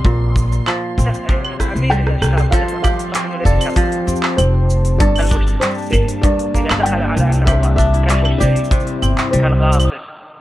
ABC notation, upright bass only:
X:1
M:4/4
L:1/16
Q:1/4=97
K:F
V:1 name="Upright bass" clef=bass
B,,,3 z3 B,,, z4 C,,2 z C,, z | z6 F,,, z3 F,, z F,,,4 | G,,,3 z3 G,,, z4 G,,,2 z C,,2- | C,,4- C,, z C,, z3 G,,, z C,,3 z |]